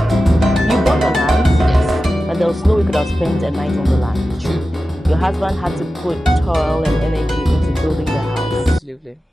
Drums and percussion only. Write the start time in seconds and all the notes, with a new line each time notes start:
0.10 pandeiro, maracas, surdo
0.26 pandeiro, maracas, surdo
0.42 pandeiro, tamborim, maracas, surdo
0.56 pandeiro
0.70 pandeiro, tamborim, maracas, surdo
0.86 pandeiro, tamborim, maracas, surdo
1.01 pandeiro, tamborim, maracas
1.15 pandeiro, maracas
1.29 pandeiro, tamborim, maracas, surdo
1.45 pandeiro, maracas, surdo
1.60 pandeiro, tamborim, maracas
1.75 pandeiro, tamborim
1.89 pandeiro, tamborim, maracas
2.05 pandeiro, surdo
2.20 pandeiro
2.35 pandeiro
2.49 pandeiro, surdo
2.65 pandeiro, surdo
2.81 pandeiro
2.94 pandeiro
3.10 pandeiro, surdo
3.25 pandeiro, surdo
3.41 pandeiro
3.54 pandeiro
3.69 pandeiro, surdo
3.85 pandeiro, surdo
4.02 pandeiro
4.15 pandeiro
4.30 pandeiro, surdo
4.45 pandeiro, surdo
4.61 pandeiro
4.74 pandeiro
4.89 pandeiro, surdo
5.05 pandeiro, surdo
5.21 pandeiro
5.34 pandeiro
5.49 pandeiro, surdo
5.66 pandeiro, surdo
5.82 pandeiro
5.95 pandeiro
6.10 pandeiro, surdo
6.26 pandeiro, surdo
6.42 pandeiro
6.56 pandeiro
6.70 pandeiro, surdo
6.86 pandeiro, surdo
7.01 pandeiro
7.15 pandeiro
7.29 pandeiro, surdo
7.46 pandeiro, surdo
7.62 pandeiro
7.75 pandeiro, surdo
7.90 pandeiro, surdo
8.07 pandeiro, surdo
8.23 pandeiro
8.36 pandeiro
8.51 pandeiro, surdo
8.66 pandeiro, surdo